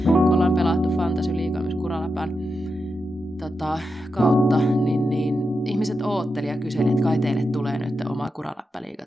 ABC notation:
X:1
M:4/4
L:1/8
Q:1/4=58
K:Bm
V:1 name="Tine electric piano"
[E,,G,B,DEF]8 | [B,,A,CDF]4- [B,,A,CDF] [B,,A,CDF]3 |]